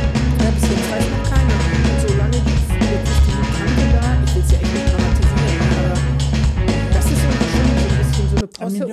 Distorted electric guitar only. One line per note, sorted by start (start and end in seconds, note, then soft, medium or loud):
0.15 0.27 B2 medium
0.76 0.86 F#3 medium
0.88 1.00 C#4 medium
1.12 1.20 C#3 medium
1.36 1.47 C#3 medium
1.49 1.59 C#3 medium
1.60 1.72 E3 medium
1.73 1.83 B2 medium
1.84 1.96 C#4 medium
2.08 2.21 B2 medium
2.70 2.80 F#3 medium
2.81 2.93 C#4 medium
3.05 3.14 C#3 medium
3.29 3.41 C#3 medium
3.42 3.53 C#3 medium
3.54 3.65 E3 medium
3.66 3.77 B2 medium
3.78 3.90 C#4 medium
4.02 4.14 B2 medium
4.63 4.74 F#3 medium
4.75 4.87 C#4 medium
4.99 5.08 C#3 medium
5.23 5.35 C#3 medium
5.36 5.46 C#3 medium
5.47 5.59 E3 medium
5.60 5.70 B2 medium
5.71 5.84 C#4 medium
5.96 6.08 B2 medium
6.57 6.67 F#3 medium
6.68 6.80 C#4 medium
6.92 7.01 C#3 medium
7.17 7.28 C#3 medium
7.29 7.40 C#3 medium
7.41 7.52 E3 medium
7.53 7.64 B2 medium
7.65 7.77 C#4 medium
7.89 8.01 B2 medium